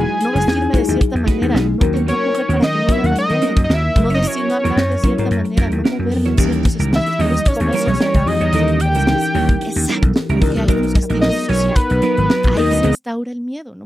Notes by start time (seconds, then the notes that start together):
Already playing: F#3 G#3 D#4 E4 F#4 G#4 B4 G#5
0.19 muted clean electric guitar stroke, closed hi-hat
0.33 F#1 G#3 D#4 F#4 B4, closed hi-hat
0.47 E2, snare
0.61 muted clean electric guitar stroke, closed hi-hat
0.73 F#3 G#3 D#4 E4 F#4 G#4 C#5, kick, closed hi-hat
0.87 D#2 F#3 D#4 E4 G#4, muted clean electric guitar stroke, closed hi-hat
1.00 muted clean electric guitar stroke, kick, closed hi-hat
1.13 E2, muted clean electric guitar stroke, closed hi-hat
1.26 G#3 D#4 F#4 B4, kick, snare, closed hi-hat
1.41 D#2, muted clean electric guitar stroke, closed hi-hat
1.53 B1 G#3 D#4 F#4 B4, snare
1.68 muted clean electric guitar stroke
1.80 D#2 F#3 C#4 D#4 A#4, muted clean electric guitar stroke, kick, closed hi-hat
1.94 A#3 C#4 F#4 C#5, closed hi-hat
2.07 A#3 C#4 F#4 A#4 C#5, closed hi-hat
2.34 muted clean electric guitar stroke, closed hi-hat
2.48 D#2 A#3 C#4 F#4 A#4, closed hi-hat
2.62 D#3 D#5, snare
2.75 muted clean electric guitar stroke
2.87 F#3 A#3 C#4 D#4 F#4 A#4 C#5, kick, closed hi-hat
2.92 E5
3.02 D#2 F#3 C#4 D#4 A#4 F#5, muted clean electric guitar stroke, closed hi-hat
3.15 D#5, muted clean electric guitar stroke, muted slap bass stroke, closed hi-hat
3.29 D#3, muted clean electric guitar stroke, closed hi-hat
3.42 A#3 C#4 F#4 A#4, snare, closed hi-hat
3.57 F#2, kick, snare, closed hi-hat
3.64 D#5
3.69 D#2 A#3 C#4 F#4 A#4, snare
3.74 E5
3.84 muted clean electric guitar stroke
3.95 F#1 F#3 C#4 E4 A#4, muted clean electric guitar stroke, kick, closed hi-hat
4.10 F#3 C#4 E4 C#5, closed hi-hat
4.14 D#5
4.23 F#3 C#4 E4 A#4, closed hi-hat
4.27 C#5
4.38 closed hi-hat
4.50 muted clean electric guitar stroke, closed hi-hat
4.64 E2 F#3 C#4 E4 A#4, closed hi-hat
4.76 F#2, snare
4.91 muted clean electric guitar stroke, closed hi-hat
5.03 F#3 C#4 E4 A#4 C#5, kick, closed hi-hat
5.17 G#2 F#3 C#4 E4 A#4, muted clean electric guitar stroke, closed hi-hat
5.30 F#2, muted clean electric guitar stroke, closed hi-hat
5.45 muted clean electric guitar stroke, closed hi-hat
5.57 F#2 F#3 C#4 E4 A#4, kick, snare, closed hi-hat
5.72 D#2, muted clean electric guitar stroke, closed hi-hat
5.84 F#3 C#4 E4 A#4, snare
5.99 F#2, muted clean electric guitar stroke
6.11 F2, muted clean electric guitar stroke, open hi-hat
6.26 E2 F#3 C#4 E4 C#5, snare, closed hi-hat
6.37 D#2 E3 G3 C#4 D#4 E4 G4 A#4, kick, crash
6.52 closed hi-hat
6.65 muted clean electric guitar stroke, kick, closed hi-hat
6.79 C#2 G3 C#4 E4 A#4, closed hi-hat
6.92 E3 C#4 D#4 G4 E5, snare
7.06 muted clean electric guitar stroke, snare, closed hi-hat
7.19 D#2 G3 C#4 E4 C#5 D#5, open hi-hat
7.34 muted clean electric guitar stroke, closed hi-hat
7.45 C#5, muted clean electric guitar stroke, kick, closed hi-hat
7.60 D#2, muted clean electric guitar stroke, closed hi-hat
7.73 G3 C#4 E4 A#4, snare, closed hi-hat
7.87 B1, muted clean electric guitar stroke, snare, closed hi-hat
8.00 G3 C#4 E4 A#4, snare
8.14 C#2, muted clean electric guitar stroke, kick, closed hi-hat
8.26 F2 E3 C#4 D#4 G4 D#5, muted clean electric guitar stroke, open hi-hat
8.41 E2 G3 C#4 E4 C#5, closed hi-hat
8.53 D#2 E3 G3 C#4 D#4 E4 A4 A#4, closed hi-hat
8.60 A#4
8.68 closed hi-hat
8.80 G5, muted clean electric guitar stroke, closed hi-hat
8.95 C#2 G3 C#4 E4 A#4, closed hi-hat
9.07 E3 C#4 D#4 E4, snare
9.15 G4
9.21 muted clean electric guitar stroke, closed hi-hat
9.34 D#2 G3 C#4 E4 C#5, open hi-hat
9.49 muted clean electric guitar stroke, kick, closed hi-hat
9.61 muted clean electric guitar stroke, closed hi-hat
9.76 D#2, muted clean electric guitar stroke, closed hi-hat
9.88 G3 C#4 E4 A#4, snare, closed hi-hat
10.03 B1, muted clean electric guitar stroke, kick, closed hi-hat
10.16 muted clean electric guitar stroke, snare
10.29 C#2 G3 C#4 E4 A#4, closed hi-hat
10.40 C#2 E3 C#4 D#4 A#4, muted clean electric guitar stroke, kick, open hi-hat
10.56 C2, muted clean electric guitar stroke, closed hi-hat
10.67 B1 F#3 B3 D#4 A#4, kick, closed hi-hat
10.83 closed hi-hat
10.95 muted clean electric guitar stroke, kick, closed hi-hat
11.10 A#1 F#3 B3 D#4 A#4, closed hi-hat
11.21 F#3 B3 D#4 A#4 D#5, snare
11.36 muted clean electric guitar stroke, closed hi-hat
11.42 D#5
11.48 B1 F#3 B3 D#4 B4 C#5, open hi-hat
11.63 muted clean electric guitar stroke, closed hi-hat
11.75 B4, muted clean electric guitar stroke, kick, closed hi-hat
11.90 B1, muted clean electric guitar stroke, closed hi-hat
12.02 F#3 B3 D#4 A#4, snare, closed hi-hat
12.17 G#1, muted clean electric guitar stroke, closed hi-hat
12.29 F#3 B3 D#4 A#4, snare
12.43 A#1, muted clean electric guitar stroke, kick, closed hi-hat
12.55 D#2 F#3 B3 D#4 A#4 D#5, muted clean electric guitar stroke, open hi-hat
12.71 D2 F#3 B3 D#4 B4, closed hi-hat
12.82 C#2 E3 B3 C#4 E4 G#4 B4, closed hi-hat